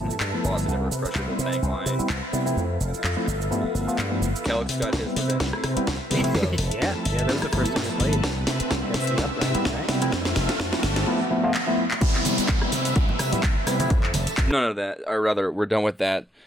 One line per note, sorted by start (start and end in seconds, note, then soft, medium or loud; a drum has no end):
0.00 0.66 A4 medium
0.00 2.53 B4 medium
0.00 0.66 E5 medium
0.00 0.66 A5 medium
0.10 muted slap bass stroke soft
0.10 cabasa soft
0.20 0.31 G2 medium
0.20 clap loud
0.20 cabasa soft
0.33 0.66 F3 medium
0.33 0.66 A3 medium
0.33 0.67 B3 medium
0.33 0.67 E4 medium
0.44 0.64 G1 medium
0.44 cabasa medium
0.58 cabasa soft
0.68 0.87 C2 medium
0.68 2.55 C4 medium
0.68 2.55 E5 medium
0.68 cabasa soft
0.91 1.02 C3 medium
0.91 cabasa medium
1.04 muted slap bass stroke soft
1.04 cabasa soft
1.15 1.26 C2 medium
1.15 clap loud
1.15 cabasa soft
1.28 1.37 G3 medium
1.28 1.38 B3 medium
1.28 1.38 C4 medium
1.28 1.38 E4 medium
1.39 1.58 C3 medium
1.39 cabasa medium
1.52 cabasa soft
1.62 1.73 C2 medium
1.62 cabasa soft
1.86 1.96 C3 medium
1.86 cabasa medium
1.98 2.08 G3 medium
1.98 2.08 B3 medium
1.98 2.08 C4 medium
1.98 2.09 E4 medium
1.98 muted slap bass stroke soft
1.98 cabasa soft
2.09 2.20 C2 medium
2.09 clap loud
2.09 cabasa soft
2.33 2.53 C3 medium
2.33 2.44 G3 medium
2.33 2.44 B3 medium
2.33 2.44 C4 medium
2.33 2.44 E4 loud
2.33 cabasa medium
2.45 2.62 F3 medium
2.45 2.62 A3 medium
2.45 2.62 C4 medium
2.45 2.62 E4 loud
2.45 cabasa soft
2.57 2.76 F2 medium
2.57 4.44 A4 medium
2.57 4.44 E5 medium
2.57 3.26 F5 medium
2.57 cabasa soft
2.80 2.91 F1 medium
2.80 cabasa medium
2.93 muted slap bass stroke soft
2.93 cabasa soft
3.04 3.14 F2 medium
3.04 clap loud
3.04 cabasa soft
3.16 3.26 F3 medium
3.16 3.26 A3 medium
3.16 3.26 C4 medium
3.16 3.26 E4 medium
3.27 3.47 G1 medium
3.27 4.45 B4 medium
3.27 4.44 F5 medium
3.27 cabasa medium
3.41 cabasa soft
3.50 3.62 G2 medium
3.50 3.63 F3 medium
3.50 3.63 A3 medium
3.50 3.63 B3 medium
3.50 3.63 E4 loud
3.50 cabasa soft
3.64 muted slap bass stroke soft
3.74 3.85 G1 medium
3.74 3.84 F3 medium
3.74 3.84 A3 medium
3.74 3.85 B3 medium
3.74 3.85 E4 medium
3.74 cabasa medium
3.87 3.97 F3 medium
3.87 3.97 A3 medium
3.87 3.97 B3 medium
3.87 3.97 F4 medium
3.87 muted slap bass stroke soft
3.87 cabasa soft
3.98 4.23 G2 medium
3.98 clap loud
3.98 cabasa soft
4.11 4.27 F3 medium
4.11 4.28 A3 medium
4.11 4.28 B3 medium
4.11 4.28 E4 medium
4.22 4.32 G1 medium
4.22 cabasa medium
4.36 cabasa soft
4.45 4.65 C2 medium
4.45 6.33 C4 medium
4.45 6.33 B4 medium
4.45 6.33 E5 medium
4.45 kick loud
4.45 snare soft
4.45 closed hi-hat soft
4.45 riser medium
4.69 4.80 C3 medium
4.69 open hi-hat medium
4.82 muted slap bass stroke soft
4.82 closed hi-hat medium
4.93 5.03 C2 medium
4.93 kick loud
4.93 snare soft
4.93 closed hi-hat medium
5.05 5.15 G3 medium
5.05 5.15 B3 medium
5.05 5.15 C4 medium
5.05 5.15 E4 medium
5.16 5.36 C3 medium
5.16 open hi-hat loud
5.30 closed hi-hat medium
5.40 5.51 C2 loud
5.40 kick loud
5.40 snare soft
5.40 closed hi-hat medium
5.53 cross-stick medium
5.64 5.74 C3 medium
5.64 cross-stick medium
5.64 open hi-hat loud
5.76 5.86 G3 medium
5.76 5.86 B3 medium
5.76 5.86 C4 medium
5.76 5.86 E4 loud
5.76 muted slap bass stroke soft
5.76 closed hi-hat medium
5.87 5.98 C2 medium
5.87 kick loud
5.87 snare medium
5.87 closed hi-hat medium
6.10 6.31 C3 medium
6.10 6.22 G3 medium
6.10 6.22 B3 medium
6.10 6.22 C4 medium
6.10 6.22 E4 loud
6.10 open hi-hat loud
6.23 6.40 F3 medium
6.23 6.40 A3 medium
6.23 6.40 C4 medium
6.23 6.40 E4 loud
6.23 closed hi-hat medium
6.34 6.54 F2 medium
6.34 7.04 A4 medium
6.34 8.21 E5 medium
6.34 8.21 A5 medium
6.34 kick loud
6.34 snare medium
6.34 closed hi-hat medium
6.58 6.69 F1 medium
6.58 open hi-hat loud
6.71 muted slap bass stroke soft
6.71 closed hi-hat medium
6.82 6.92 F2 medium
6.82 kick loud
6.82 snare medium
6.82 closed hi-hat soft
6.95 7.04 F3 medium
6.95 7.04 A3 medium
6.95 7.04 C4 medium
6.95 7.04 E4 medium
7.05 7.25 G1 loud
7.05 8.22 A4 medium
7.05 10.09 B4 medium
7.05 open hi-hat loud
7.19 closed hi-hat medium
7.29 7.40 G2 loud
7.29 7.41 F3 loud
7.29 7.41 A3 medium
7.29 7.41 B3 medium
7.29 7.41 E4 loud
7.29 kick loud
7.29 snare medium
7.29 closed hi-hat medium
7.42 muted slap bass stroke soft
7.42 cross-stick medium
7.42 open hi-hat medium
7.52 7.63 G1 medium
7.52 7.64 F3 medium
7.52 7.64 A3 medium
7.52 7.64 B3 medium
7.52 7.65 E4 loud
7.52 cross-stick medium
7.52 open hi-hat loud
7.66 muted slap bass stroke soft
7.66 closed hi-hat medium
7.76 7.87 G2 medium
7.76 kick loud
7.76 snare medium
7.76 closed hi-hat medium
7.89 8.22 F3 medium
7.89 8.22 A3 medium
7.89 8.22 B3 medium
7.89 8.22 E4 medium
8.00 8.20 G1 medium
8.00 open hi-hat loud
8.13 closed hi-hat medium
8.23 8.43 C2 medium
8.23 10.10 C4 medium
8.23 10.10 E5 medium
8.23 kick loud
8.23 snare medium
8.23 closed hi-hat soft
8.47 8.58 C3 medium
8.47 snare medium
8.47 open hi-hat loud
8.60 muted slap bass stroke soft
8.60 closed hi-hat medium
8.71 8.81 C2 medium
8.71 kick loud
8.71 snare medium
8.71 closed hi-hat soft
8.83 8.93 G3 medium
8.83 8.93 B3 medium
8.83 8.93 C4 medium
8.83 8.93 E4 medium
8.94 9.14 C3 loud
8.94 snare medium
8.94 open hi-hat loud
9.07 closed hi-hat medium
9.18 9.29 C2 loud
9.18 kick loud
9.18 snare medium
9.18 closed hi-hat soft
9.41 9.52 C3 medium
9.41 snare medium
9.41 open hi-hat loud
9.54 9.64 G3 medium
9.54 9.64 B3 medium
9.54 9.64 C4 medium
9.54 9.64 E4 loud
9.54 muted slap bass stroke soft
9.54 closed hi-hat medium
9.65 9.76 C2 medium
9.65 kick loud
9.65 snare medium
9.65 closed hi-hat medium
9.88 10.08 C3 medium
9.88 10.00 G3 medium
9.88 10.00 B3 medium
9.88 10.00 C4 medium
9.88 10.00 E4 loud
9.88 snare medium
9.88 open hi-hat loud
10.01 10.18 F3 medium
10.01 10.18 A3 medium
10.01 10.18 C4 medium
10.01 10.18 E4 loud
10.01 closed hi-hat medium
10.12 10.32 F2 medium
10.12 10.82 A4 medium
10.12 11.06 E5 medium
10.12 11.06 F5 medium
10.12 kick loud
10.12 snare medium
10.12 closed hi-hat soft
10.25 snare medium
10.36 10.47 F1 loud
10.36 snare medium
10.36 open hi-hat loud
10.49 muted slap bass stroke soft
10.49 snare medium
10.49 closed hi-hat medium
10.60 10.70 F2 medium
10.60 kick loud
10.60 snare loud
10.60 closed hi-hat soft
10.72 10.82 F3 medium
10.72 10.82 A3 medium
10.72 10.82 C4 medium
10.72 10.82 E4 medium
10.72 snare medium
10.83 11.03 G1 loud
10.83 11.07 A4 medium
10.83 11.07 B4 medium
10.83 snare loud
10.83 open hi-hat loud
10.96 snare medium
10.96 closed hi-hat medium
11.07 11.19 F3 loud
11.07 11.19 A3 medium
11.07 11.19 B3 medium
11.07 11.19 E4 loud
11.30 11.40 F3 medium
11.30 11.40 A3 medium
11.30 11.41 B3 medium
11.30 11.41 E4 medium
11.43 11.53 F3 loud
11.43 11.53 A3 medium
11.43 11.53 B3 medium
11.43 11.53 F4 loud
11.54 clap loud
11.67 11.83 F3 medium
11.67 11.83 A3 medium
11.67 11.84 B3 medium
11.67 11.84 E4 loud
11.91 clap medium
12.01 12.21 C2 medium
12.01 12.56 G3 loud
12.01 12.56 B3 medium
12.01 12.57 C4 medium
12.01 12.57 E4 loud
12.01 13.89 B4 medium
12.01 13.89 E5 medium
12.01 kick loud
12.01 closed hi-hat medium
12.01 crash loud
12.01 tambourine soft
12.01 downlifter medium
12.01 cabasa soft
12.15 clap soft
12.25 12.36 C3 medium
12.25 open hi-hat loud
12.25 tambourine medium
12.25 high conga medium
12.25 cabasa medium
12.38 muted slap bass stroke soft
12.38 closed hi-hat medium
12.38 tambourine medium
12.38 cabasa soft
12.48 12.59 C2 medium
12.48 kick loud
12.48 clap loud
12.48 closed hi-hat medium
12.48 tambourine soft
12.48 cabasa soft
12.61 12.71 G3 medium
12.61 12.71 B3 medium
12.61 12.71 C4 medium
12.61 12.71 E4 medium
12.61 cross-stick medium
12.61 high conga medium
12.72 12.92 C3 loud
12.72 open hi-hat loud
12.72 tambourine loud
12.72 cabasa medium
12.85 closed hi-hat medium
12.85 tambourine medium
12.85 cabasa soft
12.96 13.07 C2 loud
12.96 kick loud
12.96 closed hi-hat medium
12.96 tambourine soft
12.96 cabasa soft
13.09 high conga loud
13.09 low conga medium
13.19 13.30 C3 medium
13.19 cross-stick medium
13.19 open hi-hat loud
13.19 tambourine loud
13.19 cabasa medium
13.32 13.42 G3 loud
13.32 13.42 B3 medium
13.32 13.42 C4 medium
13.32 13.42 E4 loud
13.32 muted slap bass stroke soft
13.32 closed hi-hat medium
13.32 tambourine medium
13.32 low conga medium
13.32 cabasa soft
13.43 13.54 C2 medium
13.43 kick loud
13.43 clap loud
13.43 closed hi-hat medium
13.43 tambourine soft
13.43 high conga medium
13.43 cabasa soft
13.66 13.86 C3 medium
13.66 13.78 G3 medium
13.66 13.78 B3 medium
13.66 13.78 C4 medium
13.66 13.78 E4 loud
13.66 cross-stick medium
13.66 open hi-hat loud
13.66 tambourine loud
13.66 cabasa medium
13.79 13.96 F3 loud
13.79 13.96 A3 medium
13.79 13.96 C4 medium
13.79 13.96 E4 loud
13.79 closed hi-hat medium
13.79 tambourine medium
13.79 high conga medium
13.79 cabasa soft
13.90 14.10 F2 medium
13.90 14.51 A4 medium
13.90 14.51 E5 medium
13.90 14.51 A5 loud
13.90 kick loud
13.90 closed hi-hat medium
13.90 tambourine soft
13.90 cabasa soft
14.03 clap soft
14.14 14.25 F1 medium
14.14 open hi-hat loud
14.14 tambourine medium
14.14 high conga loud
14.14 cabasa medium
14.27 muted slap bass stroke soft
14.27 closed hi-hat medium
14.27 tambourine medium
14.27 cabasa soft
14.37 14.48 F2 medium
14.37 kick loud
14.37 clap loud
14.37 closed hi-hat medium
14.37 tambourine soft
14.37 cabasa soft